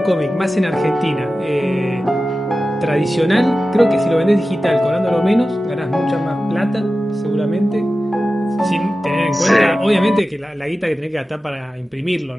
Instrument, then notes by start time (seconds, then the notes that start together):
grand piano
Already playing: D2 A2 F#4 C#5 D5
0.28 F#3
0.71 D2 A4 F#5
1.15 A2
1.59 F#3
2.04 C#2 G#4 F5
2.47 G#2 B4 G#5
2.91 F3
3.34 F#2 A4 F#5
3.77 C#3 G#4 E5
4.20 C#4
4.63 B2 A4 E5
5.06 F#3 A4 F#5
5.50 F#4
5.93 C#3 C#5 G#5
6.37 G#3
6.80 G#4
7.25 G#3
7.71 F4
8.13 G#3 B4 G#5
8.59 F#2 C#5 A5
9.04 C#3 D5 B5
9.48 C#4 E5 C#6
9.93 F#2 D5 B5